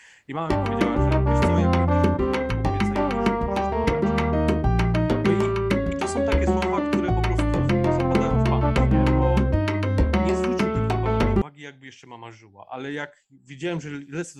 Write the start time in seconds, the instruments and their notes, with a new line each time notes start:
0.50 upright bass G1, grand piano G3 G4, trombone D4, high bongo, high conga
0.65 trombone A#3, high bongo, high conga, high timbale
0.81 grand piano D4 D5, high bongo, high conga, high timbale, claves
0.96 upright bass C2, grand piano G3 G4, trombone D4, high bongo, high conga
1.11 trombone D#4, high bongo, high conga, high timbale
1.26 grand piano A#3 A#4, trombone D4, high conga
1.42 upright bass F2, high bongo, low bongo, high conga, high timbale, low timbale, claves
1.58 grand piano F4 F5, high bongo, high conga
1.63 trombone C4
1.73 high bongo, high conga, high timbale, claves
1.88 grand piano C4 C5, trombone D4, high conga
2.04 high bongo, high conga, high timbale
2.19 upright bass D2, grand piano G3 G4, trombone C4, high bongo, high conga
2.33 grand piano C4 C5, high bongo, high conga, high timbale, claves
2.49 upright bass A1, high bongo, high conga, high timbale
2.64 upright bass G1, grand piano G4 G5, high bongo, low bongo, high conga
2.80 high bongo, high conga, high timbale, claves
2.95 grand piano G3 G4, trombone D4, high bongo
3.11 trombone A#3, high bongo, high conga, high timbale
3.26 grand piano A#3 A#4, high bongo, high conga, high timbale, claves
3.41 upright bass D2, high bongo, high conga
3.48 trombone G3
3.56 grand piano G4 G5, high bongo, high conga, high timbale
3.72 trombone A3, grand piano A#3 A#4, high conga
3.87 upright bass D#2, trombone A#3, high bongo, low bongo, high conga, high timbale, claves
4.02 grand piano G3 G4, trombone A#3, high bongo, high conga
4.17 high bongo, high conga, high timbale, claves
4.33 grand piano D#4 D#5, high conga
4.48 high bongo, high conga, high timbale
4.64 upright bass A#1, grand piano G4 G5, high bongo, high conga
4.79 high bongo, high conga, high timbale, claves
4.94 grand piano D#4 D#5, high bongo, high conga, high timbale
5.10 upright bass A1, high bongo, low bongo, high conga, low timbale
5.25 grand piano G3 G4, high bongo, high conga, high timbale, claves
5.40 grand piano G3 G4, high bongo
5.56 high bongo, high conga, high timbale
5.70 grand piano C#4 C#5, high bongo, high conga, high timbale, claves
5.86 upright bass E2, high bongo, high conga
6.01 grand piano G4 G5, high bongo, high conga, high timbale
6.17 grand piano C#4 C#5, high conga
6.32 upright bass D2, high bongo, low bongo, high conga, high timbale, claves
6.47 grand piano F#3 F#4, high bongo, high conga
6.62 high bongo, high conga, high timbale, claves
6.78 grand piano D4 D5, high conga
6.93 high bongo, high conga, high timbale
7.08 upright bass A1, grand piano F#4 F#5, high bongo, high conga
7.24 high bongo, high conga, high timbale, claves
7.38 grand piano D4 D5, high bongo, high conga, high timbale
7.54 upright bass F1, high bongo, low bongo, high conga
7.69 grand piano F3 F4, high bongo, high conga, high timbale, claves
7.84 grand piano F3 F4, trombone D#4, high bongo, high conga
8.00 trombone C4, high bongo, high conga, high timbale
8.14 grand piano A3 A4, high bongo, high conga, high timbale, claves
8.30 upright bass C2, high bongo, high conga
8.36 trombone A3
8.45 grand piano F4 F5, high bongo, high conga, high timbale
8.61 grand piano A3 A4, trombone D4, high conga
8.76 upright bass C2, trombone C4, high bongo, low bongo, high conga, high timbale, low timbale, claves
8.91 grand piano D#3 D#4, trombone C4, high bongo, high conga
9.07 high bongo, high timbale, claves
9.22 grand piano C4 C5, high conga
9.37 high bongo, high conga, high timbale
9.52 upright bass G2, grand piano D#4 D#5, high bongo, high conga
9.68 high bongo, high conga, high timbale, claves
9.83 grand piano C4 C5, high bongo, high conga, high timbale
9.98 upright bass D2, high bongo, low bongo, high conga
10.13 grand piano F#3 F#4, high bongo, high conga, high timbale, claves
10.29 grand piano F#3 F#4, high bongo, high conga
10.44 high bongo, high conga, high timbale
10.59 grand piano A3 A4, high bongo, high conga, high timbale, claves
10.74 upright bass A1, high bongo, high conga
10.90 grand piano F#4 F#5, high bongo, high conga, high timbale
11.06 grand piano A3 A4, high conga
11.20 upright bass G1, high bongo, low bongo, high conga, high timbale, low timbale, claves
11.36 grand piano G3 G4, high bongo, high conga